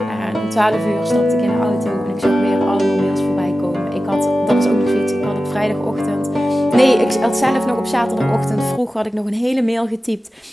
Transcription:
0.00 1.47 A2 medium
0.00 0.34 E4 medium
0.35 0.72 E4 medium
0.72 2.19 E3 medium
0.72 2.24 E4 medium
1.10 2.19 B3 medium
1.48 1.86 A2 medium
1.86 2.22 G#2 medium
2.23 3.73 G2 medium
2.23 4.44 B3 medium
2.23 4.11 D4 medium
2.23 2.61 G4 medium
2.61 2.79 E4 medium
2.79 4.49 G4 soft
2.98 5.22 D3 medium
3.74 4.45 G2 medium
4.12 4.45 D4 medium
4.49 5.97 G2 medium
4.49 6.68 B3 medium
4.49 6.34 D4 medium
4.49 4.85 G4 medium
4.86 6.68 G4 medium
5.23 6.72 D3 medium
5.98 6.68 G2 medium
6.35 6.68 D4 medium
6.72 8.79 F#2 medium
6.72 8.79 A3 medium
6.72 8.57 C#4 medium
6.72 7.09 F#4 medium
7.09 8.79 F#4 medium
7.46 8.79 F#3 medium
8.20 8.79 C#3 medium
8.58 8.79 C#4 medium

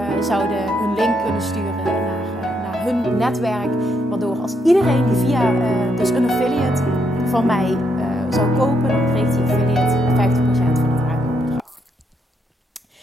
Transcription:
0.00 1.23 E2 medium
0.00 0.36 G#4 medium
0.00 0.11 B4 medium
0.00 1.29 D#5 medium
0.08 1.23 G#3 soft
0.08 1.23 D#4 soft
0.08 1.24 E4 soft
0.08 0.41 B4 medium
0.40 0.70 G#5 medium
0.68 0.95 B5 medium
0.99 1.83 C#5 medium
0.99 1.83 E5 medium
0.99 1.89 A5 loud
1.28 3.00 F#2 medium
1.85 2.99 A3 soft
1.85 2.99 E4 soft
1.85 2.99 F#4 soft
1.85 2.71 C#5 medium
1.85 2.71 E5 medium
1.85 2.46 G#5 medium
2.43 2.74 F#5 medium
2.73 3.01 E5 medium
3.04 4.76 B2 medium
3.04 4.48 F#4 medium
3.04 4.48 A4 medium
3.04 4.47 D#5 medium
3.63 4.77 A3 soft
3.63 4.77 B3 soft
3.63 4.78 D#4 soft
4.80 6.52 B1 medium
4.80 6.53 B2 medium
4.80 5.43 B4 medium
4.85 5.37 D#4 medium
5.10 5.67 F#3 medium
5.40 5.96 B3 medium
5.40 5.95 F#4 medium
5.40 5.94 C#5 medium
5.68 6.82 F#3 medium
5.98 7.11 B3 soft
5.98 6.27 F#4 medium
5.98 6.29 D#5 medium
6.29 8.01 A4 medium
6.29 7.99 F#5 loud
6.56 8.28 F#1 medium
6.56 8.28 F#2 medium
6.86 7.44 F#3 medium
7.16 7.73 B3 medium
7.45 8.30 F#3 medium
7.75 8.31 B3 medium
8.32 10.04 E1 medium
8.32 10.04 E2 medium
8.32 8.87 D#4 medium
8.32 8.92 B4 medium
8.62 9.48 B2 medium
8.89 10.04 E3 medium
8.89 9.46 E4 medium
8.89 9.50 C#5 medium
9.20 10.33 B3 medium
9.49 10.35 B2 medium
9.49 9.78 G#4 medium
9.49 9.76 D#5 medium
9.76 11.49 F#5 loud
9.81 11.52 A4 medium
10.07 11.60 B1 medium
10.36 11.22 B2 medium
10.66 11.60 D#3 medium
10.95 11.60 B3 soft
11.24 11.60 B2 soft

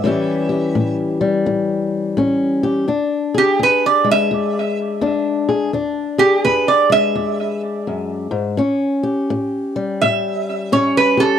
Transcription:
0.00 0.70 A2 medium
0.00 0.96 E5 medium
0.05 2.91 E3 medium
0.05 1.20 G3 medium
0.05 2.17 C#4 medium
0.05 0.48 G4 medium
0.49 2.62 G4 medium
0.75 1.41 A2 medium
1.21 2.88 G3 medium
1.46 2.12 A2 medium
2.17 2.83 A2 medium
2.17 2.85 C#4 medium
2.63 2.86 G4 medium
2.88 3.54 E2 medium
2.88 5.01 D4 medium
3.34 3.60 G4 medium
3.34 5.47 G#4 medium
3.59 4.25 E2 medium
3.59 3.84 B4 medium
3.86 4.08 D5 medium
4.04 5.69 G#3 medium
4.11 4.78 E5 medium
4.31 4.97 E2 medium
5.01 5.67 E2 medium
5.01 5.70 D4 medium
5.49 5.70 G#4 medium
5.73 6.39 E2 medium
5.73 8.55 D4 medium
6.18 6.43 G4 medium
6.18 8.55 G#4 medium
6.45 7.10 E2 medium
6.45 6.67 B4 medium
6.68 6.91 D5 medium
6.90 8.55 G#3 medium
6.90 7.61 E5 loud
7.15 7.81 E2 medium
7.87 8.31 F#2 medium
8.31 8.57 G#2 medium
8.57 9.23 A2 medium
8.57 10.71 C#4 medium
9.03 11.16 G4 medium
9.30 9.96 A2 medium
9.76 11.38 G3 medium
10.01 10.68 A2 medium
10.01 10.70 E5 medium
10.72 11.38 A2 medium
10.72 11.38 C#4 medium
10.72 10.95 C#5 medium
10.97 11.19 B4 medium
11.17 11.38 G4 medium
11.17 11.38 A4 medium

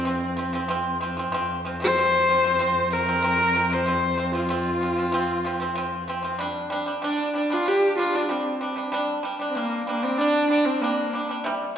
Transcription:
0.00 1.34 F2 medium
0.00 1.03 C4 medium
0.05 0.31 F3 medium
0.05 0.32 C4 medium
0.37 0.50 F3 medium
0.37 0.51 C4 medium
0.53 0.67 F3 medium
0.53 0.68 C4 medium
0.68 0.95 F3 loud
0.68 0.96 C4 loud
1.01 1.14 F3 medium
1.01 1.15 C4 medium
1.17 1.30 F3 medium
1.17 1.31 C4 medium
1.32 6.47 F2 medium
1.32 1.58 F3 loud
1.32 1.60 C4 loud
1.65 1.78 F3 medium
1.65 1.79 C4 medium
1.80 1.94 F3 medium
1.80 1.95 C4 medium
1.80 2.95 C5 loud
1.96 2.22 F3 medium
1.96 2.23 C4 loud
2.28 2.41 F3 medium
2.28 2.42 C4 medium
2.44 2.57 F3 medium
2.44 2.58 C4 medium
2.59 2.85 F3 loud
2.59 2.86 C4 loud
2.90 3.04 F3 medium
2.90 3.05 C4 medium
2.90 3.76 A#4 loud
3.06 3.20 F3 medium
3.06 3.21 C4 medium
3.22 3.49 F3 medium
3.22 3.50 C4 loud
3.54 3.68 F3 medium
3.54 3.69 C4 medium
3.70 3.83 F3 medium
3.70 3.85 C4 medium
3.74 4.36 C5 medium
3.86 4.12 F3 medium
3.86 4.13 C4 medium
4.18 4.31 F3 medium
4.18 4.32 C4 medium
4.33 4.47 F3 medium
4.33 4.48 C4 medium
4.33 6.06 F4 medium
4.49 4.75 F3 medium
4.49 4.76 C4 medium
4.81 4.94 F3 medium
4.81 4.95 C4 medium
4.96 5.10 F3 medium
4.96 5.11 C4 medium
5.12 5.38 F3 medium
5.12 5.39 C4 loud
5.45 5.58 F3 medium
5.45 5.59 C4 medium
5.60 5.73 F3 medium
5.60 5.74 C4 medium
5.75 6.02 F3 medium
5.75 6.03 C4 loud
6.08 6.21 F3 medium
6.08 6.22 C4 medium
6.23 6.36 F3 medium
6.23 6.37 C4 medium
6.39 6.65 G3 loud
6.39 6.66 D4 loud
6.70 6.84 G3 medium
6.70 6.85 D4 loud
6.86 7.00 G3 medium
6.86 7.00 D4 medium
7.02 7.28 G3 medium
7.02 7.29 D4 loud
7.02 7.34 D4 medium
7.34 7.47 G3 medium
7.34 7.48 D4 medium
7.34 7.55 D4 medium
7.50 7.63 G3 medium
7.50 7.64 D4 medium
7.50 7.70 F4 medium
7.66 7.92 G3 medium
7.66 7.93 D4 medium
7.66 7.98 G4 loud
7.98 8.11 G3 medium
7.98 8.11 D4 medium
7.98 8.17 F4 medium
8.13 8.26 G3 medium
8.13 8.27 D4 medium
8.13 8.32 D4 medium
8.29 8.55 G3 medium
8.29 8.78 C4 medium
8.29 8.56 D4 loud
8.61 8.74 G3 medium
8.61 8.74 D4 medium
8.76 8.89 G3 medium
8.76 8.90 D4 medium
8.92 9.18 G3 loud
8.92 9.19 D4 loud
9.23 9.36 G3 medium
9.23 9.37 D4 medium
9.39 9.52 G3 medium
9.39 9.53 D4 medium
9.49 9.58 C4 medium
9.55 9.81 G3 medium
9.55 9.87 A#3 medium
9.55 9.82 D4 loud
9.87 10.00 G3 medium
9.87 10.05 A#3 medium
9.87 10.01 D4 medium
10.03 10.16 G3 medium
10.03 10.19 C4 medium
10.03 10.17 D4 medium
10.18 10.44 G3 medium
10.18 10.50 D4 loud
10.18 10.45 D4 loud
10.50 10.63 G3 medium
10.50 10.67 D4 loud
10.50 10.64 D4 medium
10.65 10.79 G3 medium
10.65 10.83 C4 medium
10.65 10.80 D4 medium
10.81 11.07 G3 medium
10.81 11.29 A#3 medium
10.81 11.08 D4 loud
11.13 11.26 G3 medium
11.13 11.27 D4 medium
11.29 11.42 G3 medium
11.29 11.43 D4 medium
11.44 11.70 C3 loud
11.44 11.71 G3 loud

